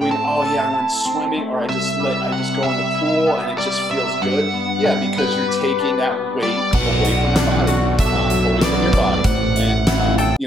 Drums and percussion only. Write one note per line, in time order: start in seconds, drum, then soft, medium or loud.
6.73 kick medium
6.73 crash medium
7.05 closed hi-hat soft
7.36 snare medium
7.36 closed hi-hat medium
7.67 closed hi-hat soft
7.99 kick medium
7.99 closed hi-hat medium
8.30 closed hi-hat medium
8.61 snare medium
8.61 closed hi-hat medium
8.93 kick medium
8.93 closed hi-hat soft
9.24 kick medium
9.24 closed hi-hat medium
9.56 closed hi-hat soft
9.87 snare loud
9.87 closed hi-hat medium
10.18 closed hi-hat soft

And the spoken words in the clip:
we oh yeah i went swimming or i just let i just go in the pool and it just feels good. Yeah. because you're taking that weight away from their body yeah. um, away from your body and uh, you